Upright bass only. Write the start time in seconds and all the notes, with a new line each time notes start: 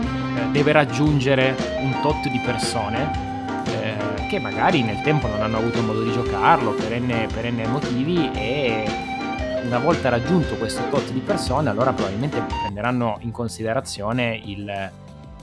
0.02 C2
0.54 D2
1.06 C2
1.58 D2
2.10 E2
2.62 F2
3.14 G2
3.65 A#2
4.18 G2
4.69 C2
5.04 muted upright bass stroke
5.22 D2
5.73 A#1
6.26 G1
6.61 muted upright bass stroke
6.78 F1
7.30 G1
7.82 A#1
8.34 C2
8.85 D2
9.38 E2
9.89 F2
10.42 G2
10.94 A2
11.46 G2
11.98 E2
12.50 D2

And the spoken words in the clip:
eh, deve, raggiungere un tot di persone eh, che magari nel tempo non hanno avuto modo di giocarlo per n, per n motivi e eh, una volta raggiunto questo tot di persone allora probabilmente prenderanno in considerazione il,